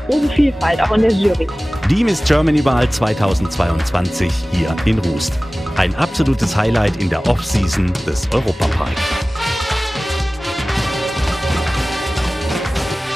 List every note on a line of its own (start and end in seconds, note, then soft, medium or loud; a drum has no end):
0.00 1.31 D#3 medium
0.00 1.31 A#3 medium
0.00 2.73 D#4 medium
0.00 1.31 F#4 medium
0.00 1.34 G#4 medium
0.00 1.35 C#5 medium
0.00 1.31 D#5 medium
0.00 9.22 F#5 medium
0.00 1.35 A#5 medium
0.12 closed hi-hat medium
0.12 open hi-hat medium
0.26 0.32 C#2 loud
0.26 closed hi-hat soft
0.36 kick loud
0.36 closed hi-hat medium
0.61 0.69 D#2 loud
0.61 closed hi-hat medium
0.61 open hi-hat loud
0.75 closed hi-hat soft
0.85 1.01 G#2 medium
0.85 kick loud
0.85 snare loud
0.85 clap loud
0.85 closed hi-hat medium
0.99 1.12 D#2 medium
0.99 snare soft
1.09 1.18 F#2 loud
1.09 closed hi-hat medium
1.09 open hi-hat medium
1.23 1.30 D#2 medium
1.23 snare soft
1.34 1.42 C#2 medium
1.34 9.17 C#3 medium
1.34 9.18 E3 medium
1.34 9.17 B3 medium
1.34 12.95 G#4 medium
1.34 9.17 C#5 medium
1.34 kick loud
1.34 closed hi-hat medium
1.49 1.61 C#3 medium
1.49 snare soft
1.49 closed hi-hat soft
1.49 high woodblock medium
1.58 1.67 C#2 loud
1.58 closed hi-hat medium
1.58 open hi-hat loud
1.71 1.77 C#2 medium
1.71 12.95 C#5 medium
1.71 9.22 B5 medium
1.71 snare soft
1.71 closed hi-hat soft
1.71 high woodblock medium
1.83 1.92 G#2 medium
1.83 kick loud
1.83 snare loud
1.83 clap loud
1.83 closed hi-hat medium
1.97 closed hi-hat soft
2.08 2.16 C#3 medium
2.08 open hi-hat medium
2.22 2.35 C#2 loud
2.22 snare soft
2.22 closed hi-hat soft
2.33 2.59 C#3 medium
2.33 kick loud
2.33 closed hi-hat medium
2.47 closed hi-hat soft
2.57 2.65 C#2 loud
2.57 closed hi-hat medium
2.57 open hi-hat medium
2.71 2.80 B1 medium
2.71 closed hi-hat soft
2.82 2.98 G#2 medium
2.82 kick loud
2.82 snare loud
2.82 clap loud
2.82 closed hi-hat medium
2.96 3.02 E2 medium
2.96 closed hi-hat soft
3.07 closed hi-hat medium
3.07 open hi-hat medium
3.21 snare soft
3.21 closed hi-hat soft
3.31 3.43 C#2 loud
3.31 kick loud
3.31 closed hi-hat medium
3.45 snare soft
3.45 closed hi-hat soft
3.45 high woodblock medium
3.56 3.82 C#2 loud
3.56 closed hi-hat medium
3.56 open hi-hat loud
3.70 closed hi-hat soft
3.70 high woodblock medium
3.80 3.88 F#2 medium
3.80 kick loud
3.80 snare loud
3.80 clap loud
3.80 closed hi-hat medium
3.94 closed hi-hat soft
4.05 closed hi-hat medium
4.05 open hi-hat medium
4.19 4.25 B1 loud
4.19 closed hi-hat soft
4.29 kick loud
4.29 closed hi-hat medium
4.44 closed hi-hat soft
4.54 4.62 C#2 loud
4.54 closed hi-hat medium
4.54 open hi-hat medium
4.68 closed hi-hat soft
4.78 4.94 C#2 loud
4.78 kick loud
4.78 snare loud
4.78 clap loud
4.78 closed hi-hat medium
4.92 4.99 E2 medium
4.92 snare soft
4.92 closed hi-hat soft
5.03 5.08 G#2 loud
5.03 closed hi-hat medium
5.03 open hi-hat medium
5.17 5.23 D#2 medium
5.17 snare soft
5.17 closed hi-hat soft
5.28 5.36 C#2 medium
5.28 kick loud
5.28 closed hi-hat medium
5.41 5.54 C#3 medium
5.41 snare soft
5.41 closed hi-hat soft
5.41 high woodblock medium
5.53 5.60 C#2 loud
5.53 closed hi-hat medium
5.53 open hi-hat medium
5.66 5.70 C#2 medium
5.66 snare soft
5.66 closed hi-hat soft
5.66 high woodblock medium
5.77 5.85 G#2 medium
5.77 kick loud
5.77 snare loud
5.77 clap loud
5.77 closed hi-hat medium
5.91 closed hi-hat soft
6.02 6.10 C#3 medium
6.02 open hi-hat medium
6.16 6.28 C#2 loud
6.16 closed hi-hat soft
6.26 6.53 C#3 medium
6.26 kick loud
6.26 closed hi-hat medium
6.40 snare soft
6.40 closed hi-hat soft
6.51 6.59 C#2 loud
6.51 closed hi-hat medium
6.51 open hi-hat medium
6.65 6.74 B1 medium
6.65 closed hi-hat soft
6.75 6.91 G#2 medium
6.75 kick loud
6.75 snare loud
6.75 clap loud
6.75 closed hi-hat medium
6.90 6.96 E2 medium
6.90 closed hi-hat soft
7.00 closed hi-hat medium
7.00 open hi-hat medium
7.14 snare soft
7.14 closed hi-hat soft
7.25 7.36 C#2 loud
7.25 kick loud
7.25 closed hi-hat medium
7.39 snare soft
7.39 closed hi-hat soft
7.39 high woodblock medium
7.49 7.76 C#2 loud
7.49 closed hi-hat medium
7.49 open hi-hat loud
7.63 closed hi-hat soft
7.63 high woodblock medium
7.74 7.82 F#2 medium
7.74 kick loud
7.74 snare loud
7.74 clap loud
7.74 closed hi-hat medium
7.88 closed hi-hat soft
7.99 closed hi-hat medium
7.99 open hi-hat medium
8.12 8.19 B1 loud
8.12 closed hi-hat soft
8.23 kick loud
8.23 snare medium
8.23 closed hi-hat medium
8.23 reverse cymbal medium
8.37 snare medium
8.37 closed hi-hat soft
8.48 8.52 E2 medium
8.48 closed hi-hat medium
8.48 open hi-hat loud
8.62 8.74 C#2 medium
8.62 snare medium
8.62 closed hi-hat soft
8.72 8.80 F#2 medium
8.72 kick loud
8.72 snare medium
8.72 snare loud
8.72 clap loud
8.72 closed hi-hat loud
8.72 closed hi-hat medium
8.86 8.92 D#2 loud
8.86 snare medium
8.86 snare loud
8.86 closed hi-hat soft
8.86 closed hi-hat medium
8.96 9.05 E2 medium
8.96 snare loud
8.96 snare medium
8.96 closed hi-hat medium
8.96 open hi-hat medium
9.11 9.14 C#2 medium
9.11 snare medium
9.11 snare loud
9.11 closed hi-hat soft
9.11 closed hi-hat medium
9.22 9.29 D#2 medium
9.22 12.95 D#4 medium
9.22 kick loud
9.22 closed hi-hat medium
9.22 crash loud
9.22 shaker medium
9.35 9.48 D#3 medium
9.35 snare soft
9.35 closed hi-hat soft
9.35 high woodblock medium
9.35 shaker soft
9.46 9.54 D#2 loud
9.46 closed hi-hat medium
9.46 open hi-hat loud
9.46 mid tom medium
9.60 9.64 D#2 medium
9.60 snare soft
9.60 closed hi-hat soft
9.60 high woodblock medium
9.60 shaker medium
9.70 9.79 A#2 medium
9.70 12.95 A#5 medium
9.70 kick loud
9.70 snare loud
9.70 clap loud
9.70 closed hi-hat medium
9.70 shaker medium
9.84 12.95 F#5 medium
9.84 closed hi-hat soft
9.84 shaker soft
9.95 10.03 D#3 medium
9.95 snare medium
9.95 open hi-hat medium
9.95 mid tom medium
10.09 10.21 D#2 loud
10.09 snare soft
10.09 closed hi-hat soft
10.09 shaker medium
10.20 10.46 D#3 medium
10.20 kick loud
10.20 closed hi-hat medium
10.20 shaker medium
10.34 closed hi-hat soft
10.34 shaker soft
10.45 10.52 D#2 loud
10.45 closed hi-hat medium
10.45 open hi-hat loud
10.58 10.67 C#2 medium
10.58 snare medium
10.58 closed hi-hat soft
10.58 mid tom medium
10.58 shaker medium
10.69 10.84 A#2 medium
10.69 kick loud
10.69 snare loud
10.69 clap loud
10.69 closed hi-hat loud
10.69 closed hi-hat medium
10.69 shaker medium
10.83 10.89 F#2 medium
10.83 closed hi-hat soft
10.83 shaker soft
10.94 closed hi-hat medium
10.94 open hi-hat medium
10.94 mid tom medium
11.08 snare soft
11.08 closed hi-hat soft
11.08 shaker medium
11.18 11.30 D#2 loud
11.18 kick loud
11.18 closed hi-hat medium
11.18 shaker medium
11.32 snare soft
11.32 closed hi-hat soft
11.32 high woodblock medium
11.32 shaker soft
11.42 11.69 D#2 loud
11.42 closed hi-hat medium
11.42 open hi-hat loud
11.42 mid tom medium
11.57 closed hi-hat soft
11.57 high woodblock medium
11.57 shaker medium
11.67 11.75 G#2 medium
11.67 kick loud
11.67 snare loud
11.67 clap loud
11.67 closed hi-hat loud
11.67 closed hi-hat medium
11.67 shaker medium
11.81 closed hi-hat soft
11.81 shaker soft
11.92 closed hi-hat medium
11.92 open hi-hat loud
12.06 12.12 C#2 loud
12.06 closed hi-hat soft
12.06 shaker medium
12.16 kick loud
12.16 closed hi-hat medium
12.16 shaker medium
12.31 closed hi-hat soft
12.31 shaker soft
12.41 12.49 D#2 loud
12.41 closed hi-hat medium
12.41 open hi-hat loud
12.55 snare medium
12.55 closed hi-hat soft
12.55 shaker medium
12.65 12.81 D#2 loud
12.65 kick loud
12.65 snare loud
12.65 clap loud
12.65 closed hi-hat medium
12.65 closed hi-hat loud
12.65 shaker medium
12.79 12.86 F#2 medium
12.79 snare soft
12.79 closed hi-hat soft
12.79 shaker soft
12.90 12.95 A#2 loud
12.90 closed hi-hat medium
12.90 open hi-hat medium
12.90 mid tom loud